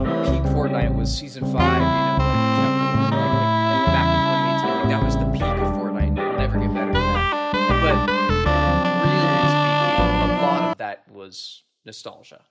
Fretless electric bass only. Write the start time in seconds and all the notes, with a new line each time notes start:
0.27 C#2
0.81 A1
1.42 muted fretless electric bass stroke
1.58 E2
1.96 muted fretless electric bass stroke
2.17 C#2
2.34 A2
2.94 A2
3.32 A2
3.87 E2
4.84 A2
5.01 A1
5.40 E1
6.00 D2
6.38 G#1
6.93 E1
7.53 muted fretless electric bass stroke
7.69 B1
8.09 muted fretless electric bass stroke
8.29 E1
8.46 D2
9.04 D3
9.43 D3
9.98 A1